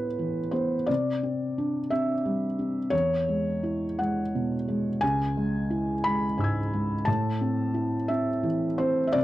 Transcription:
0, 0, Header, 1, 2, 480
1, 0, Start_track
1, 0, Tempo, 683371
1, 622, Time_signature, 6, 3, 24, 8
1, 2055, Tempo, 705882
1, 3015, Tempo, 688863
1, 6429, End_track
2, 0, Start_track
2, 0, Title_t, "Felt piano"
2, 0, Program_c, 0, 0
2, 0, Control_c, 0, 64, 127
2, 0, Note_on_c, 0, 45, 49
2, 0, Note_on_c, 0, 59, 38
2, 0, Note_on_c, 0, 64, 35
2, 0, Note_on_c, 0, 71, 68
2, 0, Note_on_c, 0, 72, 75
2, 133, Note_on_c, 0, 52, 37
2, 282, Note_off_c, 0, 59, 0
2, 360, Note_off_c, 0, 72, 0
2, 360, Note_on_c, 0, 72, 69
2, 371, Note_off_c, 0, 71, 0
2, 372, Note_on_c, 0, 59, 44
2, 522, Note_off_c, 0, 52, 0
2, 593, Note_off_c, 0, 45, 0
2, 608, Note_on_c, 0, 74, 79
2, 613, Note_off_c, 0, 72, 0
2, 618, Note_off_c, 0, 59, 0
2, 625, Note_on_c, 0, 48, 50
2, 635, Control_c, 0, 64, 0
2, 636, Note_off_c, 0, 64, 0
2, 764, Control_c, 0, 64, 127
2, 865, Note_on_c, 0, 60, 37
2, 1110, Note_on_c, 0, 62, 39
2, 1250, Note_off_c, 0, 60, 0
2, 1338, Note_off_c, 0, 74, 0
2, 1338, Note_on_c, 0, 76, 78
2, 1349, Note_on_c, 0, 60, 41
2, 1488, Note_off_c, 0, 62, 0
2, 1583, Note_on_c, 0, 55, 39
2, 1725, Note_off_c, 0, 60, 0
2, 1818, Note_on_c, 0, 60, 38
2, 1960, Note_off_c, 0, 55, 0
2, 2028, Note_off_c, 0, 48, 0
2, 2039, Note_on_c, 0, 73, 97
2, 2051, Note_off_c, 0, 76, 0
2, 2053, Note_on_c, 0, 40, 51
2, 2055, Note_off_c, 0, 60, 0
2, 2065, Control_c, 0, 64, 0
2, 2186, Control_c, 0, 64, 127
2, 2299, Note_on_c, 0, 56, 41
2, 2536, Note_on_c, 0, 64, 38
2, 2686, Note_off_c, 0, 56, 0
2, 2771, Note_off_c, 0, 73, 0
2, 2776, Note_on_c, 0, 78, 65
2, 2785, Note_on_c, 0, 56, 40
2, 2921, Note_off_c, 0, 64, 0
2, 3025, Note_on_c, 0, 47, 44
2, 3162, Note_off_c, 0, 56, 0
2, 3255, Note_on_c, 0, 56, 44
2, 3402, Note_off_c, 0, 47, 0
2, 3464, Note_off_c, 0, 40, 0
2, 3483, Note_on_c, 0, 80, 96
2, 3491, Note_off_c, 0, 78, 0
2, 3493, Note_off_c, 0, 56, 0
2, 3497, Note_on_c, 0, 37, 59
2, 3502, Control_c, 0, 64, 0
2, 3614, Control_c, 0, 64, 127
2, 3736, Note_on_c, 0, 56, 46
2, 3966, Note_on_c, 0, 64, 41
2, 4116, Note_off_c, 0, 56, 0
2, 4200, Note_on_c, 0, 83, 87
2, 4204, Note_off_c, 0, 80, 0
2, 4213, Note_on_c, 0, 56, 42
2, 4349, Note_off_c, 0, 64, 0
2, 4436, Note_on_c, 0, 80, 38
2, 4441, Note_on_c, 0, 44, 42
2, 4455, Note_on_c, 0, 88, 35
2, 4480, Note_on_c, 0, 92, 39
2, 4588, Note_off_c, 0, 56, 0
2, 4684, Note_on_c, 0, 56, 47
2, 4822, Note_off_c, 0, 44, 0
2, 4887, Note_off_c, 0, 80, 0
2, 4894, Note_off_c, 0, 37, 0
2, 4897, Note_off_c, 0, 88, 0
2, 4906, Note_on_c, 0, 81, 85
2, 4909, Note_off_c, 0, 92, 0
2, 4916, Note_off_c, 0, 83, 0
2, 4921, Note_off_c, 0, 56, 0
2, 4921, Note_on_c, 0, 45, 62
2, 4931, Control_c, 0, 64, 0
2, 5064, Control_c, 0, 64, 127
2, 5157, Note_on_c, 0, 60, 46
2, 5387, Note_on_c, 0, 64, 41
2, 5539, Note_off_c, 0, 60, 0
2, 5625, Note_on_c, 0, 76, 78
2, 5629, Note_off_c, 0, 81, 0
2, 5635, Note_on_c, 0, 60, 44
2, 5775, Note_off_c, 0, 64, 0
2, 5868, Note_on_c, 0, 52, 42
2, 5872, Note_off_c, 0, 76, 0
2, 6024, Note_off_c, 0, 60, 0
2, 6111, Note_on_c, 0, 72, 85
2, 6120, Note_on_c, 0, 60, 45
2, 6267, Note_off_c, 0, 52, 0
2, 6315, Note_off_c, 0, 72, 0
2, 6316, Note_on_c, 0, 76, 65
2, 6344, Note_off_c, 0, 45, 0
2, 6351, Note_on_c, 0, 74, 101
2, 6367, Note_on_c, 0, 48, 57
2, 6368, Note_off_c, 0, 76, 0
2, 6370, Note_off_c, 0, 60, 0
2, 6384, Control_c, 0, 64, 0
2, 6429, Note_off_c, 0, 48, 0
2, 6429, Note_off_c, 0, 74, 0
2, 6429, End_track
0, 0, End_of_file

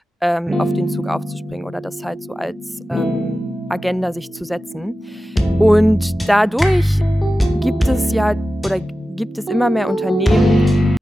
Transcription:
0, 0, Header, 1, 5, 480
1, 0, Start_track
1, 0, Tempo, 816327
1, 280, Time_signature, 6, 3, 24, 8
1, 6451, End_track
2, 0, Start_track
2, 0, Title_t, "FM electric piano"
2, 0, Program_c, 0, 5
2, 274, Note_on_c, 0, 50, 53
2, 285, Note_on_c, 0, 55, 53
2, 294, Note_on_c, 0, 57, 46
2, 302, Note_on_c, 0, 59, 49
2, 309, Note_on_c, 0, 65, 60
2, 376, Control_c, 0, 64, 127
2, 1693, Note_off_c, 0, 50, 0
2, 1699, Note_off_c, 0, 55, 0
2, 1704, Note_off_c, 0, 57, 0
2, 1707, Note_off_c, 0, 59, 0
2, 1708, Note_on_c, 0, 48, 55
2, 1711, Note_off_c, 0, 65, 0
2, 1718, Note_on_c, 0, 55, 49
2, 1726, Control_c, 0, 64, 0
2, 1726, Note_on_c, 0, 57, 49
2, 1735, Note_on_c, 0, 59, 50
2, 1746, Note_on_c, 0, 64, 64
2, 1836, Control_c, 0, 64, 127
2, 3130, Note_off_c, 0, 48, 0
2, 3136, Note_off_c, 0, 55, 0
2, 3140, Note_off_c, 0, 57, 0
2, 3144, Note_off_c, 0, 59, 0
2, 3149, Note_off_c, 0, 64, 0
2, 3151, Note_on_c, 0, 53, 60
2, 3157, Note_on_c, 0, 55, 51
2, 3167, Note_on_c, 0, 57, 56
2, 3168, Control_c, 0, 64, 0
2, 3175, Note_on_c, 0, 60, 52
2, 3182, Note_on_c, 0, 64, 63
2, 3260, Control_c, 0, 64, 127
2, 3877, Note_off_c, 0, 64, 0
2, 4123, Note_on_c, 0, 64, 51
2, 4235, Note_off_c, 0, 64, 0
2, 4242, Note_on_c, 0, 67, 55
2, 4355, Note_off_c, 0, 67, 0
2, 4363, Note_on_c, 0, 65, 60
2, 4476, Note_off_c, 0, 65, 0
2, 4479, Note_on_c, 0, 64, 55
2, 4572, Note_off_c, 0, 53, 0
2, 4575, Note_off_c, 0, 55, 0
2, 4580, Note_off_c, 0, 57, 0
2, 4584, Note_off_c, 0, 60, 0
2, 4588, Note_on_c, 0, 50, 64
2, 4596, Note_on_c, 0, 52, 46
2, 4606, Note_on_c, 0, 57, 57
2, 4607, Control_c, 0, 64, 0
2, 4612, Note_on_c, 0, 60, 58
2, 4613, Note_off_c, 0, 64, 0
2, 4620, Note_on_c, 0, 64, 64
2, 4632, Note_on_c, 0, 54, 55
2, 4636, Note_off_c, 0, 52, 0
2, 4712, Control_c, 0, 64, 127
2, 5570, Note_on_c, 0, 66, 54
2, 5793, Note_off_c, 0, 66, 0
2, 5809, Note_on_c, 0, 69, 56
2, 5919, Note_off_c, 0, 69, 0
2, 5935, Note_on_c, 0, 66, 58
2, 6010, Note_off_c, 0, 50, 0
2, 6020, Note_off_c, 0, 57, 0
2, 6022, Note_off_c, 0, 60, 0
2, 6026, Note_off_c, 0, 64, 0
2, 6032, Note_off_c, 0, 54, 0
2, 6041, Note_on_c, 0, 50, 88
2, 6047, Control_c, 0, 64, 0
2, 6048, Note_on_c, 0, 55, 87
2, 6052, Note_on_c, 0, 57, 84
2, 6055, Note_on_c, 0, 58, 68
2, 6061, Note_on_c, 0, 65, 99
2, 6086, Note_off_c, 0, 58, 0
2, 6095, Note_on_c, 0, 59, 92
2, 6150, Control_c, 0, 64, 127
2, 6156, Note_off_c, 0, 66, 0
2, 6451, Note_off_c, 0, 50, 0
2, 6451, Note_off_c, 0, 55, 0
2, 6451, Note_off_c, 0, 57, 0
2, 6451, Note_off_c, 0, 59, 0
2, 6451, Note_off_c, 0, 65, 0
2, 6451, End_track
3, 0, Start_track
3, 0, Title_t, "Fingered electric bass"
3, 0, Program_c, 1, 33
3, 3166, Note_on_c, 1, 29, 72
3, 3620, Note_off_c, 1, 29, 0
3, 3882, Note_on_c, 1, 31, 82
3, 4338, Note_off_c, 1, 31, 0
3, 4360, Note_on_c, 1, 39, 72
3, 4576, Note_off_c, 1, 39, 0
3, 4600, Note_on_c, 1, 38, 72
3, 5056, Note_off_c, 1, 38, 0
3, 6045, Note_on_c, 1, 31, 86
3, 6451, Note_off_c, 1, 31, 0
3, 6451, End_track
4, 0, Start_track
4, 0, Title_t, "Muted fingered electric bass strokes"
4, 3650, Note_on_c, 9, 29, 37
4, 3709, Note_off_c, 9, 29, 0
4, 5089, Note_on_c, 9, 29, 33
4, 5148, Note_off_c, 9, 29, 0
4, 6451, End_track
5, 0, Start_track
5, 0, Title_t, "Drums"
5, 3156, Note_on_c, 9, 42, 52
5, 3158, Note_on_c, 9, 36, 91
5, 3215, Note_off_c, 9, 42, 0
5, 3217, Note_off_c, 9, 36, 0
5, 3645, Note_on_c, 9, 42, 57
5, 3704, Note_off_c, 9, 42, 0
5, 3873, Note_on_c, 9, 42, 56
5, 3893, Note_on_c, 9, 26, 88
5, 3931, Note_off_c, 9, 42, 0
5, 3952, Note_off_c, 9, 26, 0
5, 4352, Note_on_c, 9, 36, 68
5, 4357, Note_on_c, 9, 42, 54
5, 4410, Note_off_c, 9, 36, 0
5, 4415, Note_off_c, 9, 42, 0
5, 4593, Note_on_c, 9, 42, 53
5, 4596, Note_on_c, 9, 36, 88
5, 4651, Note_off_c, 9, 42, 0
5, 4655, Note_off_c, 9, 36, 0
5, 5077, Note_on_c, 9, 42, 55
5, 5136, Note_off_c, 9, 42, 0
5, 6031, Note_on_c, 9, 49, 100
5, 6037, Note_on_c, 9, 36, 124
5, 6090, Note_off_c, 9, 49, 0
5, 6096, Note_off_c, 9, 36, 0
5, 6274, Note_on_c, 9, 42, 44
5, 6333, Note_off_c, 9, 42, 0
5, 6451, End_track
0, 0, End_of_file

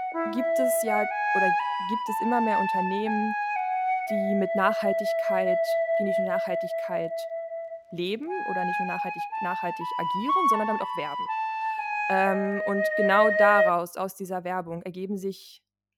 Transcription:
0, 0, Header, 1, 2, 480
1, 0, Start_track
1, 0, Tempo, 980392
1, 53, Time_signature, 4, 2, 24, 8
1, 1491, Tempo, 1050788
1, 3891, Tempo, 1015228
1, 4371, Tempo, 985222
1, 6506, End_track
2, 0, Start_track
2, 0, Title_t, "Flute"
2, 0, Program_c, 0, 73
2, 0, Note_on_c, 0, 78, 78
2, 52, Note_off_c, 0, 78, 0
2, 63, Note_on_c, 0, 64, 81
2, 180, Note_off_c, 0, 64, 0
2, 182, Note_on_c, 0, 76, 73
2, 414, Note_off_c, 0, 76, 0
2, 419, Note_on_c, 0, 78, 69
2, 541, Note_on_c, 0, 80, 81
2, 548, Note_off_c, 0, 78, 0
2, 779, Note_on_c, 0, 83, 85
2, 787, Note_off_c, 0, 80, 0
2, 1012, Note_on_c, 0, 81, 81
2, 1019, Note_off_c, 0, 83, 0
2, 1490, Note_off_c, 0, 81, 0
2, 1493, Note_on_c, 0, 80, 70
2, 1724, Note_on_c, 0, 78, 62
2, 1731, Note_off_c, 0, 80, 0
2, 1961, Note_off_c, 0, 78, 0
2, 1964, Note_on_c, 0, 76, 67
2, 3630, Note_off_c, 0, 76, 0
2, 3881, Note_on_c, 0, 80, 76
2, 4347, Note_off_c, 0, 80, 0
2, 4368, Note_on_c, 0, 81, 73
2, 4611, Note_on_c, 0, 83, 77
2, 4619, Note_off_c, 0, 81, 0
2, 4846, Note_on_c, 0, 85, 73
2, 4853, Note_off_c, 0, 83, 0
2, 4966, Note_on_c, 0, 81, 73
2, 4974, Note_off_c, 0, 85, 0
2, 5095, Note_on_c, 0, 83, 78
2, 5102, Note_off_c, 0, 81, 0
2, 5323, Note_off_c, 0, 83, 0
2, 5326, Note_on_c, 0, 81, 76
2, 5574, Note_on_c, 0, 80, 79
2, 5582, Note_off_c, 0, 81, 0
2, 5808, Note_on_c, 0, 75, 83
2, 5815, Note_off_c, 0, 80, 0
2, 6506, Note_off_c, 0, 75, 0
2, 6506, End_track
0, 0, End_of_file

